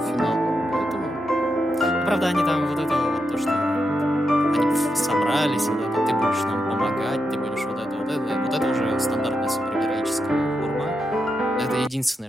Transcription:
Already playing: B1 B2 B3 D4 E4 G4 B4 D5 G5 B5 D6
0.06 B3
0.18 A1 A4 A5
0.32 E4
0.46 C4
0.60 E2
0.73 E4 C5 C6
0.88 C4
1.02 E4
1.16 F4
1.28 E4 C5 C6
1.43 C4
1.56 E4
1.69 C4
1.81 F2 F5 F6
1.95 C5
2.09 D4
2.22 C4
2.35 D4 D5 D6
2.48 C5
2.62 D4
2.76 E4
2.90 D4 D5 D6
3.05 C5
3.19 D4
3.34 C4
3.46 G2 E5 E6
3.62 D4
3.75 B3
3.89 D3
4.01 D4
4.15 B3
4.28 D4 D5 D6
4.44 E4
4.56 D4 B4 B5
4.71 B3
4.85 D4
4.99 B3
5.11 G#2 B4 B5
5.27 D4
5.39 B3
5.53 G#3
5.67 A2
5.81 G4
5.94 C4 A4 A5
6.08 G3
6.22 G2 D5 D6
6.37 G4
6.52 B3
6.66 G3
6.79 C2 C5 C6
6.96 G4
7.10 C4
7.26 G3
7.40 C4
7.56 G4
7.70 C4
7.84 D4
7.99 C4
8.15 G4
8.30 G3 C4
8.47 G3
8.60 C2 C4
8.76 G2
8.91 G4
9.04 C5
9.19 E5
9.33 G5
9.47 C6
9.61 E6
9.74 E4 G5
9.89 C5
10.03 G4
10.18 G2
10.29 D2 D4
10.45 D3
10.59 G4
10.74 B4
10.87 F5
11.00 G5
11.12 A3 B5
11.27 F6
11.39 B3 G5
11.55 B4
11.69 B3 G4

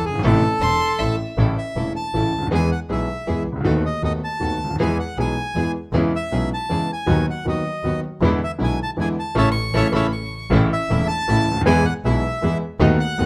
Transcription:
0.04 G1 G#4
0.09 F#1
0.15 G1 G#1
0.22 A1 A2 C3 E3 A3 C4 E4 A4
0.60 E1 E2 C4 E4 A4 C6
0.99 A1 A2 C4 E4 A4 E5
1.37 A1 A2 C#3 E3 A3 C#4 E4 A4
1.58 E5
1.76 E1 E2 C#3 E3 A3 C#4 E4 A4
1.96 A5
2.14 A1 A2 C#3 E3 A3 C#4 E4 A4
2.33 D2
2.38 C#2
2.42 D2
2.47 D#2
2.51 E2 E3 G#3 B3 E4 G#4 G#5
2.72 F#5
2.89 B1 B2 E3 G#3 B3 E4 G#4 E5
3.27 E2 E3 G#3 B3 E4 G#4
3.45 C#2
3.52 C2 C#2
3.61 D2 D#2 D#3 A3
3.65 D#2 B3 D#4 F#4 A4
3.86 D#5
4.02 D#2 D#3 A3 B3 D#4 F#4 A4 D#5
4.24 A5
4.40 D#2 D#3 A3 B3 D#4 F#4 A4
4.60 D2
4.64 C#2
4.70 D2
4.76 D#2 E2 B3 E4 G#4
4.80 E2 E3 G#3 B3 G#4 G#5
5.00 F#5
5.17 B1 B2 E3 G#3 B3 E4 G#4 G#5
5.55 E2 E3 G#3 B3 E4 G#4
5.92 E2 C#3 E3 G#3 B3 C#4 E4 G#4
6.16 E5
6.31 B1 B2 C#3 G#3 B3 C#4 E4 G#4
6.54 A5
6.69 E2 C#3 E3 G#3 B3 C#4 E4 G#4
6.93 G#5
7.06 D#2 D#3 F#3 B3 D#4 F#4
7.30 F#5
7.45 D#2 D#3 F#3 B3 D#4 F#4 D#5
7.83 D#2 D#3 F#3 B3 D#4 F#4
8.21 E2 D3 E3 G#3 B3 D4 E4
8.44 E5
8.58 B1 B2 D3 G#3 B3 D4 E4
8.64 G#5
8.83 A5
8.97 E2 D3 E3 G#3 B3 D4 E4 G#5
9.19 A5
9.35 A1 C#3 E3 A3 C#4 E4 C#5 E5 A5
9.52 C#6
9.73 A1 C#3 E3 A3 C#4 E4 C#5 E5 A5
9.92 A1 C#3 E3 A3 C#4 E4 C#5 E5 A5 B5
10.13 C#6
10.50 A1 A2 C#3 E3 A3 C#4 E4
10.73 E5
10.90 E1 E2 C#3 E3 A3 C#4 E4
11.08 A5
11.28 A1 A2 C#3 E3 A3 C#4 E4
11.47 C#2 D2
11.57 D2
11.61 D#2
11.66 E2 E3 G#3 B3 E4 G#4 G#5
11.85 F#5
12.04 B1 B2 E3 G#3 B3 E4 G#4 E5
12.42 E2 E3 G#3 B3 E4 G#4
12.80 D#2 D#3 A3 B3 D#4 F#4
13.00 F#5
13.18 D#2 D#3 A3 B3 D#4 F#4

